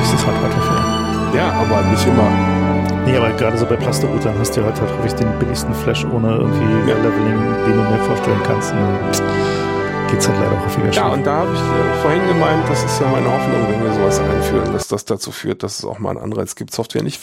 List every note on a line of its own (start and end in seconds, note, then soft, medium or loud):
0.00 1.33 E1 loud
0.00 1.33 E2 loud
0.00 3.48 A3 medium
0.00 3.74 A3 loud
0.00 1.29 E4 loud
0.00 1.29 G4 loud
0.00 1.34 G4 loud
0.00 3.75 A4 medium
0.00 0.27 A5 loud
0.00 0.53 C#6 loud
0.53 1.10 D6 loud
0.53 1.13 F#6 loud
1.13 1.36 C#6 medium
1.13 1.33 E6 loud
1.30 3.75 F#1 medium
1.30 3.74 F#2 medium
1.30 2.88 F#3 medium
1.30 2.88 A3 medium
1.30 2.88 D4 medium
1.30 4.55 D4 medium
1.30 3.74 F#4 medium
1.30 3.49 A4 medium
1.30 2.89 A4 medium
1.30 2.11 D6 loud
1.35 2.14 A5 medium
2.10 2.74 G5 medium
2.10 2.70 B5 loud
2.73 2.95 F#5 medium
2.73 2.93 A5 medium
2.93 3.78 F#3 medium
2.93 3.78 A3 medium
2.93 3.76 D4 medium
2.93 3.77 A4 medium
2.93 3.59 D5 medium
2.93 3.57 F#5 medium
3.58 3.78 C5 medium
3.58 3.78 E5 medium
3.77 6.21 D2 medium
3.77 6.22 D2 medium
3.77 5.08 D3 medium
3.77 4.66 D3 medium
3.77 4.55 G3 medium
3.77 4.66 G3 medium
3.77 4.68 B3 medium
3.77 5.57 B3 medium
3.77 4.65 D4 medium
3.77 5.51 G4 medium
3.77 4.68 G4 medium
3.77 5.57 G4 medium
3.77 5.51 B4 medium
3.77 4.71 C5 medium
3.77 4.66 E5 medium
4.67 5.53 D3 medium
4.67 5.09 F#3 medium
4.67 5.53 G3 medium
4.67 5.54 B3 medium
4.67 5.53 D4 medium
4.67 5.54 G4 medium
4.67 5.99 B4 medium
4.67 5.99 D5 medium
5.12 5.55 G3 medium
5.54 6.08 D3 medium
5.54 5.62 D3 soft
5.54 6.08 F#3 medium
5.54 6.08 A3 medium
5.54 5.98 A3 medium
5.54 6.09 A3 medium
5.54 6.07 D4 medium
5.54 6.09 F#4 medium
5.54 6.18 F#4 medium
5.54 6.09 A4 medium
5.54 6.18 A4 medium
5.63 5.70 D3 soft
5.71 5.78 D3 soft
5.79 5.86 D3 medium
5.87 5.94 D3 medium
5.95 6.02 D3 medium
5.95 6.42 B3 medium
6.03 6.09 D3 medium
6.10 6.17 D3 medium
6.19 6.25 D3 medium
6.26 6.33 D3 medium
6.34 6.41 D3 loud
6.41 7.24 G1 medium
6.41 7.74 G2 medium
6.41 7.24 G2 medium
6.41 7.31 D3 medium
6.41 11.35 G3 medium
6.41 11.35 B3 medium
6.41 7.37 D4 medium
6.41 7.30 D4 medium
6.41 7.37 D4 medium
6.41 11.36 G4 medium
6.41 7.37 G4 medium
6.41 6.85 B4 medium
6.41 7.30 D5 loud
6.89 7.35 A4 medium
7.34 8.10 G1 medium
7.34 8.10 G2 medium
7.34 8.20 G3 medium
7.34 8.19 G4 medium
7.34 7.78 G4 medium
7.34 8.22 G4 medium
7.34 8.21 B4 loud
7.34 8.17 G5 loud
7.78 9.01 B4 medium
8.18 8.91 G1 medium
8.18 8.91 G2 medium
8.18 8.39 F#3 medium
8.18 8.39 F#4 medium
8.18 8.42 F#4 medium
8.18 8.42 A4 medium
8.18 8.39 F#5 loud
8.39 8.60 G3 medium
8.39 8.59 G4 medium
8.39 8.64 G4 medium
8.39 8.62 G4 medium
8.39 8.64 B4 medium
8.39 8.60 G5 medium
8.60 8.80 E3 medium
8.60 8.80 E4 medium
8.60 8.84 E4 medium
8.60 8.84 G4 medium
8.60 8.80 E5 medium
8.80 9.01 F#3 medium
8.80 9.00 F#4 medium
8.80 9.01 F#4 medium
8.80 9.03 F#4 medium
8.80 9.03 A4 medium
8.80 9.01 F#5 medium
9.00 9.72 G1 medium
9.00 9.71 G2 medium
9.00 10.17 G2 medium
9.00 9.81 E3 medium
9.00 9.80 E4 medium
9.00 9.81 E4 medium
9.00 9.84 E4 medium
9.00 9.80 G4 medium
9.00 9.79 G4 medium
9.00 9.79 E5 loud
9.79 10.51 G1 medium
9.79 10.51 G2 medium
9.79 10.99 D3 medium
9.79 11.00 D4 medium
9.79 10.98 D4 medium
9.79 11.01 D4 medium
9.79 10.97 G4 medium
9.79 10.21 A4 medium
9.79 10.98 D5 loud
10.22 10.60 B4 medium
10.60 11.30 G1 medium
10.60 11.31 G2 medium
10.60 11.00 A4 medium
11.00 11.39 G4 medium
11.39 12.10 E1 medium
11.39 12.10 E2 medium
11.39 12.97 E3 medium
11.39 12.16 E3 medium
11.39 12.97 B3 medium
11.39 12.21 E4 medium
11.39 12.21 E4 loud
11.39 12.15 E4 medium
11.39 12.84 G4 medium
11.39 12.15 G4 medium
11.39 12.17 B4 medium
11.39 12.14 E5 loud
12.18 12.91 E1 medium
12.18 12.91 E2 medium
12.18 12.38 F#3 medium
12.18 12.39 F#4 medium
12.18 12.41 F#4 medium
12.18 12.40 F#4 medium
12.18 12.40 A4 medium
12.18 12.99 B4 medium
12.18 12.39 F#5 loud
12.38 12.59 G3 medium
12.38 12.61 G4 medium
12.38 12.59 G4 medium
12.38 12.62 G4 medium
12.38 12.59 B4 medium
12.38 12.60 G5 loud
12.59 13.00 A3 medium
12.59 13.00 A4 medium
12.59 13.02 A4 loud
12.59 13.03 A4 medium
12.59 13.00 C5 medium
12.59 13.01 A5 loud
13.00 13.76 C2 medium
13.00 13.76 C3 medium
13.00 13.85 E3 medium
13.00 13.84 G3 medium
13.00 13.87 C4 medium
13.00 13.86 G4 medium
13.00 13.84 G4 medium
13.00 13.86 G4 medium
13.00 13.88 C5 medium
13.00 13.84 E5 medium
13.00 13.84 G5 medium
13.85 14.62 D2 medium
13.85 14.56 D3 medium
13.85 14.62 D3 medium
13.85 14.70 G3 medium
13.85 14.56 A3 medium
13.85 14.71 D4 medium
13.85 14.70 G4 medium
13.85 14.73 G4 medium
13.85 14.75 G4 medium
13.85 14.72 B4 medium
13.85 14.64 D5 medium
13.85 14.70 G5 loud
14.71 14.83 D2 medium
14.71 14.83 D3 medium
14.71 14.83 F#3 medium
14.71 14.83 A3 medium
14.71 14.83 D4 medium
14.71 14.83 F#4 medium
14.71 14.83 A4 medium
14.71 14.83 D5 medium
14.71 14.83 F#5 medium